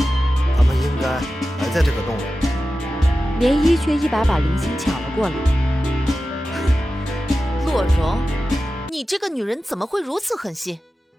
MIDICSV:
0, 0, Header, 1, 6, 480
1, 0, Start_track
1, 0, Tempo, 608519
1, 1422, Time_signature, 4, 2, 24, 8
1, 7015, End_track
2, 0, Start_track
2, 0, Title_t, "Lead electric guitar"
2, 0, Program_c, 0, 29
2, 0, Note_on_c, 0, 84, 80
2, 599, Note_off_c, 0, 84, 0
2, 7015, End_track
3, 0, Start_track
3, 0, Title_t, "Upright piano"
3, 0, Program_c, 1, 0
3, 278, Note_on_c, 1, 69, 44
3, 289, Note_on_c, 1, 72, 44
3, 325, Note_off_c, 1, 69, 0
3, 330, Note_off_c, 1, 72, 0
3, 363, Note_on_c, 1, 64, 66
3, 365, Note_on_c, 1, 66, 67
3, 371, Note_on_c, 1, 69, 67
3, 376, Note_on_c, 1, 74, 87
3, 456, Note_off_c, 1, 64, 0
3, 457, Note_off_c, 1, 66, 0
3, 460, Note_off_c, 1, 69, 0
3, 462, Note_off_c, 1, 74, 0
3, 753, Note_on_c, 1, 64, 68
3, 761, Note_on_c, 1, 66, 63
3, 765, Note_on_c, 1, 69, 65
3, 769, Note_on_c, 1, 72, 75
3, 847, Note_off_c, 1, 64, 0
3, 851, Note_off_c, 1, 66, 0
3, 853, Note_off_c, 1, 69, 0
3, 855, Note_off_c, 1, 72, 0
3, 1233, Note_on_c, 1, 69, 46
3, 1245, Note_on_c, 1, 74, 50
3, 1284, Note_off_c, 1, 69, 0
3, 1289, Note_off_c, 1, 74, 0
3, 1318, Note_on_c, 1, 64, 69
3, 1324, Note_on_c, 1, 66, 61
3, 1328, Note_on_c, 1, 69, 61
3, 1331, Note_on_c, 1, 74, 76
3, 1414, Note_off_c, 1, 64, 0
3, 1418, Note_off_c, 1, 66, 0
3, 1419, Note_off_c, 1, 69, 0
3, 1421, Note_off_c, 1, 74, 0
3, 1447, Note_on_c, 1, 70, 96
3, 1714, Note_on_c, 1, 62, 56
3, 1721, Note_on_c, 1, 65, 53
3, 1723, Note_on_c, 1, 69, 54
3, 1727, Note_on_c, 1, 71, 63
3, 1746, Note_off_c, 1, 70, 0
3, 1758, Note_on_c, 1, 74, 73
3, 1808, Note_off_c, 1, 62, 0
3, 1812, Note_off_c, 1, 65, 0
3, 1813, Note_off_c, 1, 69, 0
3, 1815, Note_off_c, 1, 71, 0
3, 1906, Note_off_c, 1, 74, 0
3, 1923, Note_on_c, 1, 77, 82
3, 2200, Note_on_c, 1, 69, 43
3, 2210, Note_on_c, 1, 71, 50
3, 2224, Note_off_c, 1, 77, 0
3, 2245, Note_on_c, 1, 79, 76
3, 2247, Note_off_c, 1, 69, 0
3, 2252, Note_off_c, 1, 71, 0
3, 2292, Note_on_c, 1, 62, 64
3, 2295, Note_on_c, 1, 65, 63
3, 2297, Note_on_c, 1, 69, 58
3, 2303, Note_on_c, 1, 71, 63
3, 2382, Note_off_c, 1, 62, 0
3, 2384, Note_off_c, 1, 65, 0
3, 2385, Note_off_c, 1, 69, 0
3, 2387, Note_off_c, 1, 71, 0
3, 2390, Note_off_c, 1, 79, 0
3, 2401, Note_on_c, 1, 77, 86
3, 2548, Note_off_c, 1, 77, 0
3, 2558, Note_on_c, 1, 79, 74
3, 2686, Note_on_c, 1, 62, 65
3, 2689, Note_on_c, 1, 65, 51
3, 2694, Note_on_c, 1, 69, 57
3, 2697, Note_on_c, 1, 71, 63
3, 2706, Note_off_c, 1, 79, 0
3, 2720, Note_on_c, 1, 79, 75
3, 2775, Note_off_c, 1, 62, 0
3, 2777, Note_off_c, 1, 65, 0
3, 2779, Note_off_c, 1, 69, 0
3, 2781, Note_off_c, 1, 71, 0
3, 3158, Note_on_c, 1, 69, 42
3, 3173, Note_on_c, 1, 74, 42
3, 3207, Note_off_c, 1, 69, 0
3, 3214, Note_off_c, 1, 74, 0
3, 3253, Note_on_c, 1, 62, 59
3, 3256, Note_on_c, 1, 65, 52
3, 3259, Note_on_c, 1, 69, 58
3, 3267, Note_on_c, 1, 71, 76
3, 3343, Note_off_c, 1, 62, 0
3, 3344, Note_off_c, 1, 65, 0
3, 3346, Note_off_c, 1, 69, 0
3, 3350, Note_off_c, 1, 71, 0
3, 3644, Note_off_c, 1, 79, 0
3, 3644, Note_on_c, 1, 62, 73
3, 3645, Note_on_c, 1, 64, 71
3, 3650, Note_on_c, 1, 67, 72
3, 3653, Note_on_c, 1, 70, 89
3, 3734, Note_off_c, 1, 62, 0
3, 3735, Note_off_c, 1, 64, 0
3, 3737, Note_off_c, 1, 67, 0
3, 3739, Note_off_c, 1, 70, 0
3, 4120, Note_on_c, 1, 67, 48
3, 4132, Note_on_c, 1, 69, 50
3, 4168, Note_off_c, 1, 67, 0
3, 4174, Note_off_c, 1, 69, 0
3, 4204, Note_on_c, 1, 62, 71
3, 4206, Note_on_c, 1, 64, 72
3, 4215, Note_on_c, 1, 67, 70
3, 4219, Note_on_c, 1, 69, 86
3, 4299, Note_off_c, 1, 62, 0
3, 4299, Note_off_c, 1, 64, 0
3, 4304, Note_off_c, 1, 67, 0
3, 4306, Note_off_c, 1, 69, 0
3, 4598, Note_on_c, 1, 62, 79
3, 4601, Note_on_c, 1, 64, 72
3, 4607, Note_on_c, 1, 67, 66
3, 4610, Note_on_c, 1, 69, 78
3, 4691, Note_off_c, 1, 62, 0
3, 4693, Note_off_c, 1, 64, 0
3, 4696, Note_off_c, 1, 67, 0
3, 4697, Note_off_c, 1, 69, 0
3, 4806, Note_on_c, 1, 72, 101
3, 4951, Note_off_c, 1, 72, 0
3, 4977, Note_on_c, 1, 74, 82
3, 5082, Note_on_c, 1, 67, 39
3, 5091, Note_on_c, 1, 75, 61
3, 5092, Note_on_c, 1, 70, 45
3, 5116, Note_off_c, 1, 74, 0
3, 5127, Note_on_c, 1, 76, 91
3, 5128, Note_off_c, 1, 75, 0
3, 5129, Note_off_c, 1, 67, 0
3, 5134, Note_off_c, 1, 70, 0
3, 5168, Note_on_c, 1, 62, 67
3, 5174, Note_on_c, 1, 64, 58
3, 5177, Note_on_c, 1, 67, 54
3, 5181, Note_on_c, 1, 69, 68
3, 5260, Note_off_c, 1, 62, 0
3, 5263, Note_off_c, 1, 64, 0
3, 5265, Note_off_c, 1, 67, 0
3, 5267, Note_off_c, 1, 69, 0
3, 5562, Note_on_c, 1, 62, 64
3, 5566, Note_on_c, 1, 65, 55
3, 5571, Note_on_c, 1, 69, 57
3, 5575, Note_on_c, 1, 71, 74
3, 5653, Note_off_c, 1, 62, 0
3, 5655, Note_off_c, 1, 65, 0
3, 5658, Note_off_c, 1, 69, 0
3, 5659, Note_off_c, 1, 71, 0
3, 5736, Note_off_c, 1, 76, 0
3, 5765, Note_on_c, 1, 74, 81
3, 5910, Note_off_c, 1, 74, 0
3, 5930, Note_on_c, 1, 71, 83
3, 6042, Note_off_c, 1, 71, 0
3, 6042, Note_on_c, 1, 69, 43
3, 6054, Note_on_c, 1, 71, 51
3, 6082, Note_on_c, 1, 59, 77
3, 6087, Note_on_c, 1, 67, 87
3, 6089, Note_off_c, 1, 69, 0
3, 6095, Note_off_c, 1, 71, 0
3, 6135, Note_on_c, 1, 62, 69
3, 6137, Note_on_c, 1, 65, 65
3, 6142, Note_on_c, 1, 69, 61
3, 6146, Note_on_c, 1, 74, 66
3, 6223, Note_off_c, 1, 62, 0
3, 6224, Note_off_c, 1, 65, 0
3, 6227, Note_off_c, 1, 69, 0
3, 6229, Note_off_c, 1, 74, 0
3, 6528, Note_on_c, 1, 62, 66
3, 6529, Note_on_c, 1, 65, 59
3, 6537, Note_on_c, 1, 69, 57
3, 6538, Note_on_c, 1, 71, 70
3, 6615, Note_off_c, 1, 62, 0
3, 6615, Note_off_c, 1, 65, 0
3, 6620, Note_off_c, 1, 69, 0
3, 6620, Note_off_c, 1, 71, 0
3, 7000, Note_off_c, 1, 59, 0
3, 7005, Note_off_c, 1, 67, 0
3, 7015, End_track
4, 0, Start_track
4, 0, Title_t, "Overdriven electric guitar"
4, 0, Program_c, 2, 29
4, 0, Note_on_c, 2, 50, 76
4, 0, Note_on_c, 2, 59, 80
4, 252, Note_off_c, 2, 50, 0
4, 254, Note_off_c, 2, 59, 0
4, 282, Note_on_c, 2, 50, 58
4, 290, Note_on_c, 2, 59, 71
4, 442, Note_off_c, 2, 50, 0
4, 446, Note_off_c, 2, 59, 0
4, 460, Note_on_c, 2, 50, 85
4, 463, Note_on_c, 2, 59, 100
4, 734, Note_off_c, 2, 50, 0
4, 735, Note_off_c, 2, 59, 0
4, 765, Note_on_c, 2, 50, 70
4, 768, Note_on_c, 2, 59, 78
4, 924, Note_off_c, 2, 50, 0
4, 925, Note_off_c, 2, 59, 0
4, 940, Note_on_c, 2, 50, 61
4, 944, Note_on_c, 2, 57, 69
4, 1214, Note_off_c, 2, 50, 0
4, 1216, Note_off_c, 2, 57, 0
4, 1250, Note_on_c, 2, 50, 68
4, 1252, Note_on_c, 2, 57, 71
4, 1407, Note_off_c, 2, 50, 0
4, 1408, Note_off_c, 2, 57, 0
4, 1420, Note_on_c, 2, 43, 80
4, 1426, Note_on_c, 2, 50, 79
4, 1695, Note_off_c, 2, 43, 0
4, 1697, Note_off_c, 2, 50, 0
4, 1724, Note_on_c, 2, 43, 58
4, 1729, Note_on_c, 2, 50, 69
4, 1884, Note_off_c, 2, 43, 0
4, 1887, Note_off_c, 2, 50, 0
4, 1899, Note_on_c, 2, 43, 74
4, 1903, Note_on_c, 2, 52, 73
4, 2174, Note_off_c, 2, 43, 0
4, 2176, Note_off_c, 2, 52, 0
4, 2201, Note_on_c, 2, 43, 58
4, 2207, Note_on_c, 2, 52, 71
4, 2363, Note_off_c, 2, 43, 0
4, 2366, Note_off_c, 2, 52, 0
4, 2380, Note_on_c, 2, 43, 87
4, 2385, Note_on_c, 2, 52, 95
4, 2655, Note_off_c, 2, 43, 0
4, 2657, Note_off_c, 2, 52, 0
4, 2684, Note_on_c, 2, 43, 63
4, 2687, Note_on_c, 2, 52, 77
4, 2845, Note_off_c, 2, 43, 0
4, 2846, Note_off_c, 2, 52, 0
4, 2856, Note_on_c, 2, 43, 67
4, 2861, Note_on_c, 2, 50, 77
4, 3133, Note_off_c, 2, 43, 0
4, 3136, Note_off_c, 2, 50, 0
4, 3162, Note_on_c, 2, 43, 63
4, 3166, Note_on_c, 2, 50, 67
4, 3324, Note_off_c, 2, 43, 0
4, 3326, Note_off_c, 2, 50, 0
4, 3334, Note_on_c, 2, 48, 74
4, 3341, Note_on_c, 2, 55, 87
4, 3612, Note_off_c, 2, 48, 0
4, 3616, Note_off_c, 2, 55, 0
4, 3637, Note_on_c, 2, 48, 68
4, 3641, Note_on_c, 2, 55, 68
4, 3801, Note_off_c, 2, 48, 0
4, 3803, Note_off_c, 2, 55, 0
4, 3816, Note_on_c, 2, 48, 77
4, 3821, Note_on_c, 2, 57, 85
4, 4093, Note_off_c, 2, 48, 0
4, 4096, Note_off_c, 2, 57, 0
4, 4120, Note_on_c, 2, 48, 64
4, 4123, Note_on_c, 2, 57, 66
4, 4283, Note_off_c, 2, 48, 0
4, 4285, Note_off_c, 2, 57, 0
4, 4300, Note_on_c, 2, 48, 84
4, 4304, Note_on_c, 2, 57, 91
4, 4575, Note_off_c, 2, 48, 0
4, 4577, Note_off_c, 2, 57, 0
4, 4609, Note_on_c, 2, 48, 69
4, 4611, Note_on_c, 2, 57, 67
4, 4767, Note_off_c, 2, 48, 0
4, 4768, Note_off_c, 2, 57, 0
4, 4782, Note_on_c, 2, 48, 63
4, 4786, Note_on_c, 2, 55, 78
4, 5056, Note_off_c, 2, 48, 0
4, 5058, Note_off_c, 2, 55, 0
4, 5086, Note_on_c, 2, 48, 73
4, 5090, Note_on_c, 2, 55, 77
4, 5246, Note_off_c, 2, 48, 0
4, 5248, Note_off_c, 2, 55, 0
4, 5260, Note_on_c, 2, 43, 77
4, 5264, Note_on_c, 2, 50, 88
4, 5535, Note_off_c, 2, 43, 0
4, 5537, Note_off_c, 2, 50, 0
4, 5567, Note_on_c, 2, 43, 69
4, 5572, Note_on_c, 2, 50, 71
4, 5726, Note_off_c, 2, 43, 0
4, 5728, Note_off_c, 2, 50, 0
4, 5741, Note_on_c, 2, 43, 77
4, 5746, Note_on_c, 2, 52, 78
4, 6015, Note_off_c, 2, 43, 0
4, 6018, Note_off_c, 2, 52, 0
4, 6046, Note_on_c, 2, 43, 73
4, 6052, Note_on_c, 2, 52, 64
4, 6205, Note_off_c, 2, 43, 0
4, 6208, Note_off_c, 2, 52, 0
4, 6224, Note_on_c, 2, 43, 76
4, 6231, Note_on_c, 2, 52, 103
4, 6496, Note_off_c, 2, 43, 0
4, 6500, Note_off_c, 2, 52, 0
4, 6528, Note_on_c, 2, 43, 73
4, 6531, Note_on_c, 2, 52, 65
4, 6686, Note_off_c, 2, 43, 0
4, 6687, Note_off_c, 2, 52, 0
4, 6698, Note_on_c, 2, 43, 64
4, 6702, Note_on_c, 2, 50, 72
4, 6973, Note_off_c, 2, 43, 0
4, 6974, Note_off_c, 2, 50, 0
4, 7015, End_track
5, 0, Start_track
5, 0, Title_t, "Upright bass"
5, 0, Program_c, 3, 32
5, 0, Note_on_c, 3, 36, 78
5, 428, Note_off_c, 3, 36, 0
5, 460, Note_on_c, 3, 38, 84
5, 910, Note_off_c, 3, 38, 0
5, 938, Note_on_c, 3, 42, 76
5, 1389, Note_off_c, 3, 42, 0
5, 1422, Note_on_c, 3, 31, 88
5, 1871, Note_off_c, 3, 31, 0
5, 1897, Note_on_c, 3, 35, 80
5, 2349, Note_off_c, 3, 35, 0
5, 2382, Note_on_c, 3, 29, 86
5, 2832, Note_off_c, 3, 29, 0
5, 2862, Note_on_c, 3, 38, 85
5, 3312, Note_off_c, 3, 38, 0
5, 3344, Note_on_c, 3, 36, 94
5, 3627, Note_off_c, 3, 36, 0
5, 3651, Note_on_c, 3, 40, 85
5, 3814, Note_off_c, 3, 40, 0
5, 3827, Note_on_c, 3, 34, 84
5, 4274, Note_off_c, 3, 34, 0
5, 4303, Note_on_c, 3, 36, 92
5, 4752, Note_off_c, 3, 36, 0
5, 4786, Note_on_c, 3, 40, 86
5, 5233, Note_off_c, 3, 40, 0
5, 5264, Note_on_c, 3, 31, 97
5, 5712, Note_off_c, 3, 31, 0
5, 5746, Note_on_c, 3, 35, 88
5, 6193, Note_off_c, 3, 35, 0
5, 6223, Note_on_c, 3, 29, 88
5, 6671, Note_off_c, 3, 29, 0
5, 6705, Note_on_c, 3, 35, 81
5, 7015, Note_off_c, 3, 35, 0
5, 7015, End_track
6, 0, Start_track
6, 0, Title_t, "Drums"
6, 286, Note_on_c, 9, 42, 59
6, 365, Note_off_c, 9, 42, 0
6, 461, Note_on_c, 9, 36, 103
6, 477, Note_on_c, 9, 38, 52
6, 539, Note_off_c, 9, 36, 0
6, 556, Note_off_c, 9, 38, 0
6, 635, Note_on_c, 9, 38, 52
6, 714, Note_off_c, 9, 38, 0
6, 794, Note_on_c, 9, 38, 64
6, 873, Note_off_c, 9, 38, 0
6, 955, Note_on_c, 9, 38, 65
6, 1034, Note_off_c, 9, 38, 0
6, 1114, Note_on_c, 9, 38, 75
6, 1193, Note_off_c, 9, 38, 0
6, 1274, Note_on_c, 9, 38, 84
6, 1352, Note_off_c, 9, 38, 0
6, 1420, Note_on_c, 9, 36, 94
6, 1422, Note_on_c, 9, 49, 94
6, 1499, Note_off_c, 9, 36, 0
6, 1501, Note_off_c, 9, 49, 0
6, 1725, Note_on_c, 9, 42, 61
6, 1804, Note_off_c, 9, 42, 0
6, 1903, Note_on_c, 9, 42, 79
6, 1916, Note_on_c, 9, 38, 103
6, 1982, Note_off_c, 9, 42, 0
6, 1995, Note_off_c, 9, 38, 0
6, 2208, Note_on_c, 9, 42, 54
6, 2287, Note_off_c, 9, 42, 0
6, 2382, Note_on_c, 9, 36, 100
6, 2384, Note_on_c, 9, 42, 73
6, 2461, Note_off_c, 9, 36, 0
6, 2463, Note_off_c, 9, 42, 0
6, 2688, Note_on_c, 9, 42, 55
6, 2701, Note_on_c, 9, 38, 32
6, 2767, Note_off_c, 9, 42, 0
6, 2780, Note_off_c, 9, 38, 0
6, 2864, Note_on_c, 9, 42, 78
6, 2877, Note_on_c, 9, 38, 100
6, 2943, Note_off_c, 9, 42, 0
6, 2956, Note_off_c, 9, 38, 0
6, 3168, Note_on_c, 9, 42, 56
6, 3247, Note_off_c, 9, 42, 0
6, 3344, Note_on_c, 9, 36, 104
6, 3344, Note_on_c, 9, 42, 75
6, 3423, Note_off_c, 9, 36, 0
6, 3423, Note_off_c, 9, 42, 0
6, 3648, Note_on_c, 9, 42, 55
6, 3661, Note_on_c, 9, 38, 28
6, 3727, Note_off_c, 9, 42, 0
6, 3740, Note_off_c, 9, 38, 0
6, 3826, Note_on_c, 9, 42, 80
6, 3839, Note_on_c, 9, 38, 103
6, 3905, Note_off_c, 9, 42, 0
6, 3918, Note_off_c, 9, 38, 0
6, 4129, Note_on_c, 9, 42, 60
6, 4208, Note_off_c, 9, 42, 0
6, 4303, Note_on_c, 9, 36, 97
6, 4304, Note_on_c, 9, 42, 76
6, 4382, Note_off_c, 9, 36, 0
6, 4382, Note_off_c, 9, 42, 0
6, 4608, Note_on_c, 9, 42, 64
6, 4687, Note_off_c, 9, 42, 0
6, 4784, Note_on_c, 9, 42, 75
6, 4798, Note_on_c, 9, 38, 110
6, 4863, Note_off_c, 9, 42, 0
6, 4877, Note_off_c, 9, 38, 0
6, 5088, Note_on_c, 9, 42, 56
6, 5166, Note_off_c, 9, 42, 0
6, 5263, Note_on_c, 9, 36, 95
6, 5263, Note_on_c, 9, 42, 77
6, 5276, Note_on_c, 9, 38, 33
6, 5342, Note_off_c, 9, 36, 0
6, 5342, Note_off_c, 9, 42, 0
6, 5355, Note_off_c, 9, 38, 0
6, 5570, Note_on_c, 9, 42, 62
6, 5583, Note_on_c, 9, 38, 27
6, 5649, Note_off_c, 9, 42, 0
6, 5662, Note_off_c, 9, 38, 0
6, 5745, Note_on_c, 9, 42, 83
6, 5758, Note_on_c, 9, 38, 106
6, 5824, Note_off_c, 9, 42, 0
6, 5837, Note_off_c, 9, 38, 0
6, 6050, Note_on_c, 9, 42, 61
6, 6129, Note_off_c, 9, 42, 0
6, 6224, Note_on_c, 9, 36, 110
6, 6225, Note_on_c, 9, 42, 71
6, 6302, Note_off_c, 9, 36, 0
6, 6304, Note_off_c, 9, 42, 0
6, 6526, Note_on_c, 9, 42, 56
6, 6605, Note_off_c, 9, 42, 0
6, 6702, Note_on_c, 9, 42, 84
6, 6715, Note_on_c, 9, 38, 102
6, 6781, Note_off_c, 9, 42, 0
6, 6794, Note_off_c, 9, 38, 0
6, 7015, End_track
0, 0, End_of_file